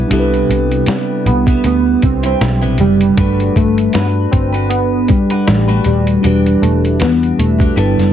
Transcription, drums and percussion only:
0.11 closed hi-hat loud
0.34 closed hi-hat soft
0.51 closed hi-hat medium
0.71 closed hi-hat soft
0.86 snare loud
0.86 closed hi-hat medium
1.26 closed hi-hat medium
1.47 kick medium
1.47 closed hi-hat soft
1.64 closed hi-hat medium
2.02 kick medium
2.02 closed hi-hat medium
2.24 closed hi-hat medium
2.41 snare medium
2.41 closed hi-hat medium
2.62 closed hi-hat soft
2.78 closed hi-hat medium
3.01 closed hi-hat medium
3.18 kick loud
3.18 closed hi-hat medium
3.40 closed hi-hat soft
3.56 kick medium
3.56 closed hi-hat medium
3.78 closed hi-hat soft
3.93 snare loud
3.93 closed hi-hat medium
4.33 kick medium
4.33 closed hi-hat medium
4.54 closed hi-hat soft
4.71 closed hi-hat medium
5.08 kick loud
5.08 closed hi-hat medium
5.30 closed hi-hat soft
5.48 snare medium
5.48 closed hi-hat medium
5.68 closed hi-hat soft
5.84 closed hi-hat medium
6.07 closed hi-hat medium
6.24 closed hi-hat loud
6.46 closed hi-hat soft
6.63 closed hi-hat medium
6.85 closed hi-hat soft
7.00 snare loud
7.00 closed hi-hat medium
7.23 closed hi-hat soft
7.40 closed hi-hat medium
7.60 kick medium
7.60 closed hi-hat soft
7.78 closed hi-hat medium
7.99 snare soft
7.99 closed hi-hat soft

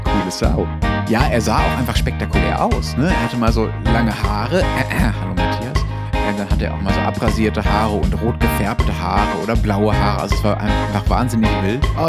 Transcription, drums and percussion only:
0.05 kick medium
0.05 open hi-hat medium
0.30 closed hi-hat medium
0.43 kick loud
0.43 closed hi-hat medium
0.82 kick medium
0.82 closed hi-hat medium
1.07 closed hi-hat medium
1.20 kick loud
1.20 cross-stick loud
1.20 closed hi-hat medium
1.58 kick medium
1.58 open hi-hat medium
1.82 closed hi-hat soft
1.95 kick loud
1.95 closed hi-hat medium
2.33 kick medium
2.33 closed hi-hat medium
2.57 closed hi-hat medium
2.71 kick loud
2.71 cross-stick loud
2.71 closed hi-hat medium
3.09 kick medium
3.09 open hi-hat medium
3.34 closed hi-hat medium
3.47 kick loud
3.47 closed hi-hat medium
3.86 kick medium
3.86 closed hi-hat medium
4.11 closed hi-hat medium
4.23 kick loud
4.23 cross-stick loud
4.23 closed hi-hat medium
4.61 kick medium
4.61 open hi-hat medium
4.86 closed hi-hat soft
4.99 kick loud
4.99 closed hi-hat medium
5.37 kick medium
5.37 closed hi-hat medium
5.62 closed hi-hat soft
5.75 kick loud
5.75 cross-stick loud
5.75 closed hi-hat medium
6.13 kick medium
6.13 open hi-hat medium
6.37 closed hi-hat medium
6.50 kick loud
6.50 closed hi-hat medium
6.89 kick medium
6.89 closed hi-hat medium
7.14 closed hi-hat medium
7.27 kick medium
7.27 cross-stick loud
7.27 closed hi-hat medium
7.65 kick medium
7.65 open hi-hat medium
7.89 closed hi-hat soft
8.03 kick loud
8.03 closed hi-hat medium
8.41 kick medium
8.41 closed hi-hat medium
8.66 closed hi-hat medium
8.79 kick loud
8.79 cross-stick loud
8.79 closed hi-hat loud
9.17 kick medium
9.17 open hi-hat medium
9.42 closed hi-hat medium
9.55 kick loud
9.55 closed hi-hat medium
9.93 kick medium
9.93 closed hi-hat medium
10.19 closed hi-hat medium
10.31 kick loud
10.31 cross-stick loud
10.31 closed hi-hat medium
10.68 kick medium
10.68 open hi-hat medium
10.93 closed hi-hat soft
11.06 kick loud
11.06 closed hi-hat medium
11.44 kick medium
11.44 cross-stick medium
11.44 closed hi-hat medium
11.69 closed hi-hat soft
11.82 kick loud
11.82 cross-stick loud
11.82 closed hi-hat medium

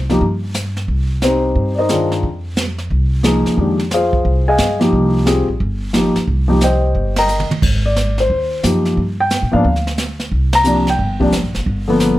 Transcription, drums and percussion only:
0.10 snare soft
0.21 brush sweep soft
0.21 kick soft
0.54 snare medium
0.54 hi-hat pedal medium
0.77 snare soft
0.88 brush sweep soft
0.88 kick soft
1.22 snare medium
1.22 hi-hat pedal medium
1.56 brush sweep soft
1.56 kick soft
1.89 snare soft
1.89 hi-hat pedal medium
2.12 snare soft
2.23 brush sweep soft
2.23 kick soft
2.56 snare medium
2.56 hi-hat pedal soft
2.78 snare soft
2.90 brush sweep soft
2.90 kick soft
3.24 snare medium
3.24 hi-hat pedal medium
3.46 snare soft
3.58 brush sweep soft
3.58 kick soft
3.79 snare soft
3.91 snare medium
3.91 hi-hat pedal medium
4.13 kick soft
4.25 brush sweep soft
4.25 kick soft
4.58 snare medium
4.58 hi-hat pedal medium
4.81 snare soft
4.93 brush sweep soft
4.93 kick soft
5.26 snare medium
5.26 hi-hat pedal soft
5.60 brush sweep soft
5.60 kick soft
5.93 snare soft
5.93 hi-hat pedal soft
6.16 snare soft
6.28 brush sweep soft
6.28 kick soft
6.61 snare medium
6.61 hi-hat pedal medium
6.95 brush sweep soft
6.95 kick soft
7.16 snare medium
7.16 ride medium
7.28 hi-hat pedal soft
7.40 mid tom soft
7.51 mid tom medium
7.62 brush sweep soft
7.62 kick medium
7.62 crash medium
7.96 snare medium
7.96 hi-hat pedal medium
8.18 snare soft
8.30 brush sweep soft
8.30 kick soft
8.63 snare medium
8.63 hi-hat pedal medium
8.85 snare soft
8.97 brush sweep soft
8.97 kick soft
9.30 snare medium
9.30 hi-hat pedal soft
9.64 brush sweep soft
9.64 kick soft
9.76 snare soft
9.87 snare soft
9.98 snare medium
9.98 hi-hat pedal soft
10.20 snare soft
10.31 brush sweep soft
10.31 kick soft
10.52 snare medium
10.52 ride medium
10.64 hi-hat pedal medium
10.87 snare soft
10.99 brush sweep soft
10.99 kick soft
11.21 kick soft
11.32 snare medium
11.32 hi-hat pedal medium
11.55 snare soft
11.66 brush sweep soft
11.66 kick soft
12.00 snare medium
12.00 hi-hat pedal medium

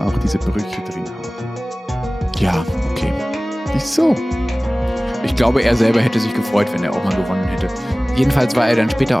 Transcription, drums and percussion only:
0.08 kick loud
0.08 cabasa soft
0.26 open hi-hat soft
0.41 cabasa medium
0.59 open hi-hat medium
0.59 cabasa soft
0.73 finger snap medium
0.73 cabasa soft
0.91 open hi-hat soft
1.06 cabasa medium
1.23 open hi-hat soft
1.23 cabasa soft
1.39 cabasa soft
1.56 open hi-hat soft
1.71 cabasa medium
1.89 kick medium
1.89 open hi-hat soft
1.89 cabasa soft
2.04 cabasa soft
2.21 kick loud
2.21 open hi-hat soft
2.28 open hi-hat soft
2.35 kick medium
2.35 open hi-hat soft
2.35 cabasa medium
2.44 open hi-hat soft
2.53 open hi-hat soft
2.53 cabasa soft
2.57 cabasa soft
2.61 cabasa soft
2.64 cabasa soft
2.68 kick loud
2.68 cabasa soft
2.73 cabasa soft
2.77 cabasa soft
2.82 cabasa soft
2.86 open hi-hat soft
2.90 open hi-hat soft
2.96 open hi-hat soft
3.01 cabasa medium
3.20 cabasa soft
3.34 finger snap medium
3.34 cabasa soft
3.52 open hi-hat soft
3.66 kick loud
3.66 cabasa medium
3.84 open hi-hat medium
3.84 cabasa soft
3.99 cabasa soft
4.17 open hi-hat soft
4.31 kick medium
4.31 cabasa medium
4.49 finger snap medium
4.49 open hi-hat soft
4.49 cabasa soft
4.53 cabasa soft
4.59 cabasa soft
4.64 cabasa soft
4.82 kick medium
4.97 cabasa medium
5.14 open hi-hat soft
5.29 kick loud
5.29 cabasa soft
5.47 open hi-hat soft
5.62 cabasa medium
5.73 cabasa soft
5.80 open hi-hat soft
5.80 cabasa soft
5.84 cabasa soft
5.94 finger snap medium
5.94 cabasa soft
6.13 open hi-hat soft
6.45 open hi-hat soft
6.45 cabasa soft
6.49 cabasa soft
6.52 cabasa soft
6.56 cabasa soft
6.60 cabasa soft
6.78 open hi-hat soft
6.93 cabasa medium
7.11 finger snap medium
7.11 kick medium
7.11 open hi-hat medium
7.11 cabasa soft
7.25 cabasa soft
7.43 kick loud
7.58 kick loud
7.58 cabasa medium
7.69 cabasa medium
7.76 open hi-hat soft
7.76 cabasa soft
7.80 cabasa soft
7.90 kick loud
7.90 cabasa soft
8.08 open hi-hat soft
8.23 cabasa medium
8.41 open hi-hat medium
8.41 cabasa soft
8.55 finger snap medium
8.55 cabasa soft
8.73 open hi-hat soft
8.88 kick medium
8.88 cabasa soft
8.98 cabasa soft
9.06 open hi-hat soft
9.06 cabasa soft

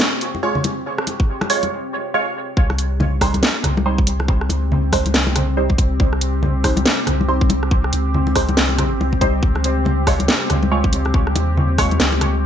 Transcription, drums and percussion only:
0.00 snare loud
0.21 closed hi-hat medium
0.35 muted conga medium
0.35 high conga medium
0.55 low conga medium
0.64 closed hi-hat medium
0.64 muted conga medium
0.64 high conga medium
0.98 cross-stick medium
1.07 closed hi-hat medium
1.07 muted conga medium
1.20 kick loud
1.41 cross-stick medium
1.41 muted conga medium
1.50 open hi-hat loud
1.63 closed hi-hat soft
1.63 high conga medium
2.57 kick loud
2.70 cross-stick medium
2.70 muted conga medium
2.78 closed hi-hat medium
3.00 muted conga medium
3.00 low conga loud
3.21 kick medium
3.21 cross-stick medium
3.21 open hi-hat medium
3.34 closed hi-hat soft
3.34 high conga loud
3.42 snare loud
3.42 muted conga medium
3.64 cross-stick medium
3.64 closed hi-hat medium
3.64 low conga medium
3.77 muted conga medium
3.77 high conga medium
3.98 kick loud
4.07 closed hi-hat medium
4.07 high conga medium
4.20 cross-stick medium
4.20 muted conga medium
4.28 kick loud
4.41 cross-stick medium
4.49 closed hi-hat medium
4.49 muted conga medium
4.72 low conga loud
4.92 kick medium
4.92 cross-stick medium
4.92 open hi-hat loud
4.92 muted conga medium
5.06 closed hi-hat soft
5.06 high conga medium
5.14 snare loud
5.27 muted conga medium
5.36 cross-stick medium
5.36 closed hi-hat medium
5.36 low conga medium
5.69 kick medium
5.69 muted conga medium
5.69 high conga medium
5.78 kick loud
5.78 closed hi-hat medium
6.00 kick loud
6.00 muted conga medium
6.13 cross-stick medium
6.21 closed hi-hat medium
6.43 muted conga medium
6.43 low conga medium
6.64 kick medium
6.64 cross-stick medium
6.64 open hi-hat medium
6.77 closed hi-hat soft
6.77 muted conga medium
6.77 high conga medium
6.86 snare loud
7.07 cross-stick medium
7.07 closed hi-hat medium
7.07 low conga medium
7.21 muted conga soft
7.21 high conga medium
7.41 kick loud
7.50 closed hi-hat medium
7.50 muted conga medium
7.50 high conga medium
7.63 cross-stick medium
7.71 kick loud
7.84 cross-stick medium
7.93 closed hi-hat medium
7.93 muted conga soft
8.14 low conga medium
8.27 muted conga medium
8.36 kick medium
8.36 cross-stick medium
8.36 open hi-hat medium
8.49 closed hi-hat soft
8.49 high conga loud
8.57 snare loud
8.69 muted conga medium
8.78 cross-stick medium
8.78 closed hi-hat medium
8.78 low conga medium
9.01 muted conga medium
9.12 kick medium
9.12 high conga medium
9.21 kick loud
9.21 closed hi-hat medium
9.43 kick loud
9.55 cross-stick medium
9.55 muted conga medium
9.64 closed hi-hat medium
9.85 muted conga medium
9.85 low conga medium
10.07 kick medium
10.07 cross-stick medium
10.07 open hi-hat medium
10.20 closed hi-hat soft
10.20 high conga medium
10.28 snare loud
10.28 muted conga soft
10.50 cross-stick medium
10.50 closed hi-hat medium
10.50 low conga medium
10.63 muted conga medium
10.63 high conga medium
10.84 kick loud
10.93 closed hi-hat medium
10.93 high conga medium
11.05 cross-stick medium
11.05 muted conga soft
11.14 kick loud
11.27 cross-stick medium
11.36 closed hi-hat medium
11.36 muted conga medium
11.57 low conga loud
11.78 kick medium
11.78 cross-stick medium
11.78 open hi-hat medium
11.78 muted conga medium
11.91 closed hi-hat soft
11.91 high conga medium
12.00 snare loud
12.13 muted conga medium
12.21 cross-stick medium
12.21 closed hi-hat medium
12.21 low conga medium

